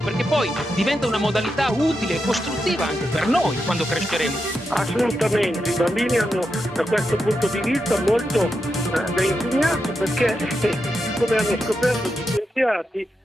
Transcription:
Already playing: D2 D3 A#3 F4
0.03 D3 D5
0.14 F3, mid tom
0.25 F3, mid tom
0.36 A#3
0.47 D4
0.58 D3, clap
0.69 F3
0.80 A#3
0.91 D4
1.02 D3 G4 E5, riser
1.13 G4
1.24 G3 G4, mid tom
1.35 A#3 C5
1.46 D4 G4, clap
1.57 D3 G4
1.68 G3 G4, mid tom
1.79 A#3 E5
1.91 D4
2.02 A#3
2.13 D3
2.24 G3
2.35 A#3, clap
2.46 D4
2.57 D3
2.68 G3
2.79 A#3 D5
2.90 G4
3.01 D4 G4, mid tom
3.12 D3 E5
3.23 G3 G4, clap
3.34 A#3 G4
3.45 D4 G4, mid tom
3.56 D3 F5
3.67 G3, mid tom
3.78 G3, mid tom
3.89 D3
4.00 G3
4.11 A#3, clap
4.22 A#3
4.33 G4
4.44 G4
4.55 D2 C3 D3 C4 F4 D5, kick, closed hi-hat
4.66 D4, closed hi-hat
4.77 D3 D4, open hi-hat, mid tom
4.88 F3 F4 A4, closed hi-hat
4.99 A3 D4, kick, closed hi-hat
5.10 C3 D4, closed hi-hat
5.21 D3 D4, open hi-hat, mid tom
5.32 F3 F4 D5, closed hi-hat
5.43 A3, kick, closed hi-hat
5.54 F3, closed hi-hat
5.65 C3, open hi-hat
5.76 D3, closed hi-hat
5.87 F3, kick, closed hi-hat
5.99 A3, closed hi-hat
6.09 C3, open hi-hat
6.20 D3, closed hi-hat
6.32 F3 D5 F5, kick, closed hi-hat
6.43 A4, closed hi-hat
6.54 A3 A4, open hi-hat, mid tom
6.65 C3 F4 D5, closed hi-hat
6.76 D3 A4, kick, closed hi-hat
6.87 F3 A4, closed hi-hat
6.98 A3 A4, open hi-hat, mid tom
7.09 C3 D5 F5, closed hi-hat
7.20 D3, kick, closed hi-hat, mid tom
7.31 D3, closed hi-hat, mid tom
7.42 F3, open hi-hat
7.53 A3, closed hi-hat
7.64 C3, kick, closed hi-hat
7.75 D3, closed hi-hat
7.86 F3, open hi-hat
7.97 A3, closed hi-hat
8.08 C3 F4 D5, kick, closed hi-hat
8.19 D4, closed hi-hat
8.30 D3 D4, open hi-hat, mid tom
8.41 F3 F4 A4, closed hi-hat
8.52 A3 D4, kick, closed hi-hat
8.63 C3 D4, closed hi-hat
8.74 D3 D4, open hi-hat, mid tom
8.85 F3 F4 D5, closed hi-hat
8.96 A3, kick, closed hi-hat
9.07 F3, closed hi-hat
9.18 C3, open hi-hat
9.29 D3, closed hi-hat
9.40 F3, kick, closed hi-hat
9.51 A3, closed hi-hat
9.62 C3, open hi-hat
9.74 D3, closed hi-hat
9.85 F3 F4 D5, kick, closed hi-hat
9.96 D4, closed hi-hat
10.06 A3 D4, open hi-hat, mid tom
10.18 C3 C5 E5, closed hi-hat
10.29 D3 D4, kick, closed hi-hat
10.40 F3 D4, closed hi-hat
10.51 A3 D4, open hi-hat, mid tom
10.62 C3 D5 F5, closed hi-hat
10.73 D3, kick, closed hi-hat, mid tom
10.84 D3, closed hi-hat, mid tom
10.95 F3, kick, open hi-hat
11.06 A3, closed hi-hat
11.17 C3, kick, closed hi-hat
11.28 D3, closed hi-hat
11.39 F3, open hi-hat
11.50 A3, closed hi-hat
11.61 D3 A#3 D5 F5, kick, closed hi-hat, tambourine, riser
11.72 A#4, closed hi-hat
11.83 F3 A#4, open hi-hat, mid tom, tambourine
11.94 A#3 A#4 D5, closed hi-hat, tambourine
12.05 D4 A#4, kick, closed hi-hat, tambourine
12.16 D3 A#4, closed hi-hat
12.27 F3 A#4, open hi-hat, mid tom, tambourine

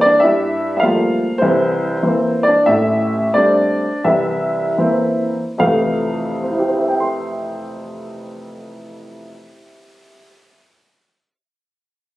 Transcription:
0.01 D5
0.06 D4
0.20 G2 E5
0.24 E4
0.77 E5 F5
0.82 F3 G3 A3 A#3 F4
1.38 C2 E3 C5
1.42 C4
2.03 E3 A#3 C4
2.43 D5
2.48 D4
2.66 A1 A2 E5
2.71 E4
3.34 G3 A3 C4 D4 D5
4.04 C2 E3 E4 E5
4.78 E3 A#3 C4
5.58 F2 C3 E3 A3 F5
6.43 C4
6.51 E4
6.59 G4
6.68 C5
6.78 E5
6.88 G5
7.00 C6

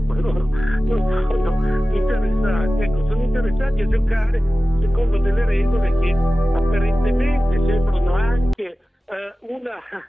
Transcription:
Already playing: D1 D3 A3 B3
0.14 F#4
0.63 C#5
3.89 E1 E3
4.17 G4
4.34 B3
4.87 D5

